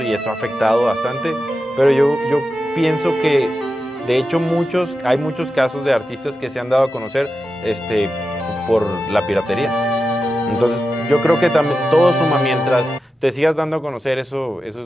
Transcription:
0.00 0.36 A3 medium
0.00 0.43 E5 loud
0.00 0.43 E6 medium
0.11 0.19 F5 medium
0.43 1.07 A#3 medium
0.43 1.50 D5 loud
0.43 0.53 F5 medium
0.43 1.51 D6 medium
0.80 0.88 F5 medium
1.14 1.76 A#3 medium
1.14 1.23 F5 medium
1.48 1.85 C5 medium
1.48 1.57 F5 medium
1.48 1.86 C6 medium
1.83 2.46 A#3 medium
1.83 2.53 A#4 loud
1.83 1.93 F5 medium
1.83 2.54 A#5 medium
2.20 2.28 F5 medium
2.53 4.00 C4 medium
2.53 3.62 A4 loud
2.53 4.01 E5 medium
2.53 3.63 A5 medium
3.61 4.01 G4 medium
3.61 3.99 G5 medium
3.98 4.76 D4 medium
3.98 4.78 F4 medium
3.98 4.75 F5 medium
3.98 4.76 F5 medium
4.76 6.44 C4 medium
4.76 7.00 C4 medium
4.76 6.40 C5 medium
4.76 5.48 F5 medium
5.57 6.00 G5 medium
5.99 6.43 F5 medium
6.43 7.26 E5 medium
7.25 9.44 F2 medium
7.25 7.45 C5 medium
7.25 8.41 F5 loud
7.44 7.65 A4 medium
7.64 7.83 C5 medium
7.81 8.00 A4 medium
8.00 8.22 C5 medium
8.00 8.42 D5 medium
8.21 8.38 A4 medium
8.37 8.58 C5 medium
8.37 8.78 C5 medium
8.37 8.77 G5 loud
8.56 8.75 A4 medium
8.76 9.15 A4 medium
8.76 8.94 C5 medium
8.76 9.47 A5 loud
8.93 9.14 A4 medium
9.12 9.30 C5 medium
9.12 9.48 C5 medium
9.28 9.47 A4 medium
9.47 11.59 A#2 medium
9.47 9.69 G4 medium
9.47 10.23 D5 loud
9.47 10.59 G5 loud
9.67 9.85 A#4 medium
9.84 10.02 G4 medium
10.01 10.17 A#4 medium
10.18 10.39 G4 medium
10.18 10.94 A#4 medium
10.37 10.56 A#4 medium
10.54 10.75 G4 medium
10.54 10.94 D5 loud
10.74 10.92 A#4 medium
10.92 11.12 G4 medium
10.92 12.99 D5 loud
10.92 11.66 F5 loud
11.11 11.29 A#4 medium
11.28 11.49 G4 medium
11.47 11.64 A#4 medium
11.64 12.99 C3 loud
11.64 11.83 C5 medium
11.64 12.72 G5 loud
11.82 12.00 A#4 medium
11.98 12.19 C5 medium
12.17 12.34 A#4 medium
12.34 12.53 C5 medium
12.52 12.71 A#4 medium
12.69 12.89 C5 medium
12.69 12.88 A5 loud
12.87 12.99 A#4 medium
12.87 12.99 F5 medium

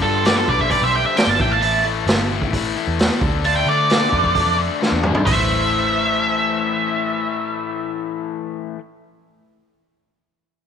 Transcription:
0.01 0.24 G2 medium
0.01 0.44 G2 medium
0.01 0.24 D3 medium
0.01 0.25 G3 loud
0.01 0.25 F4 medium
0.01 0.24 A4 medium
0.25 0.47 G2 loud
0.25 0.48 D3 medium
0.25 0.48 G3 loud
0.25 0.36 B4 medium
0.25 0.37 D5 medium
0.25 snare loud
0.25 open hi-hat medium
0.37 0.47 F4 medium
0.37 0.48 A4 medium
0.48 0.79 B1 medium
0.48 0.69 G2 medium
0.48 0.70 D3 medium
0.48 0.70 G3 medium
0.48 0.62 B4 medium
0.48 0.61 D5 medium
0.48 kick medium
0.60 0.72 C5 medium
0.60 0.71 E5 medium
0.60 kick medium
0.70 0.92 G2 medium
0.70 0.92 D3 medium
0.70 0.93 G3 medium
0.70 0.82 B4 medium
0.70 0.83 D5 loud
0.70 kick medium
0.70 open hi-hat medium
0.82 1.03 B1 medium
0.82 0.95 C5 medium
0.82 0.94 E5 medium
0.93 1.14 G2 medium
0.93 1.15 D3 loud
0.93 1.16 G3 loud
0.93 1.05 E5 medium
0.93 1.05 G5 medium
1.05 1.18 C5 medium
1.05 1.17 E5 loud
1.16 1.37 G2 medium
1.16 1.38 D3 medium
1.16 1.38 G3 medium
1.16 1.30 D5 medium
1.16 1.29 G5 medium
1.16 snare loud
1.16 open hi-hat medium
1.27 1.38 G1 medium
1.27 1.41 F5 medium
1.27 1.41 A5 medium
1.38 2.04 A1 medium
1.38 1.60 A2 medium
1.38 1.61 E3 medium
1.38 1.62 A3 medium
1.38 1.52 E5 medium
1.38 1.51 G5 medium
1.38 kick loud
1.53 1.63 F5 medium
1.53 1.60 A5 medium
1.61 1.82 A2 loud
1.61 1.83 E3 medium
1.61 1.85 A3 loud
1.61 1.84 E5 medium
1.61 1.84 A5 medium
1.61 open hi-hat medium
1.83 2.06 A2 medium
1.83 2.05 E3 medium
1.83 2.08 A3 medium
2.06 2.53 G1 medium
2.06 2.29 A2 medium
2.06 2.29 E3 loud
2.06 2.32 A3 medium
2.06 snare loud
2.06 open hi-hat medium
2.30 2.51 A2 medium
2.30 2.53 E3 medium
2.30 2.54 A3 medium
2.42 kick medium
2.53 2.74 A1 loud
2.53 2.74 A2 medium
2.53 2.75 E3 medium
2.53 2.76 A3 medium
2.53 kick medium
2.53 open hi-hat medium
2.75 2.98 A2 medium
2.75 2.99 E3 medium
2.75 3.00 A3 medium
2.87 3.08 E2 medium
2.99 3.21 A2 medium
2.99 3.21 E3 medium
2.99 3.24 A3 medium
2.99 snare loud
2.99 open hi-hat medium
3.21 3.63 D2 loud
3.21 3.44 D3 loud
3.21 3.46 A3 loud
3.21 3.45 D4 loud
3.21 kick loud
3.44 3.67 D3 medium
3.44 3.68 A3 loud
3.44 3.68 D4 loud
3.44 3.56 F5 medium
3.44 3.56 A5 medium
3.44 open hi-hat soft
3.56 3.67 E5 medium
3.56 3.67 G5 medium
3.66 4.08 D3 medium
3.66 3.89 D3 medium
3.66 3.90 A3 medium
3.66 3.91 D4 medium
3.66 4.55 A4 medium
3.66 4.56 D5 medium
3.90 4.12 D3 medium
3.90 4.13 A3 medium
3.90 4.13 D4 medium
3.90 snare loud
3.90 open hi-hat medium
4.13 4.44 F2 medium
4.13 4.34 D3 medium
4.13 4.35 A3 medium
4.13 4.36 D4 medium
4.13 kick medium
4.24 kick medium
4.35 4.57 D3 medium
4.35 4.58 A3 medium
4.35 4.58 D4 medium
4.35 kick medium
4.35 open hi-hat soft
4.47 4.67 F2 medium
4.58 4.79 D3 medium
4.58 4.80 A3 loud
4.58 4.81 D4 medium
4.80 5.03 D3 medium
4.80 5.04 A3 medium
4.80 5.05 D4 medium
4.80 snare medium
4.92 5.13 E2 medium
5.03 5.25 D3 medium
5.03 5.26 A3 medium
5.03 5.26 D4 medium
5.03 mid tom medium
5.15 floor tom medium
5.25 8.24 A1 medium
5.25 8.75 A2 medium
5.25 8.78 E3 loud
5.25 8.24 C5 medium
5.25 8.24 E5 medium
5.25 kick medium
5.25 open hi-hat medium
5.29 8.79 A3 loud

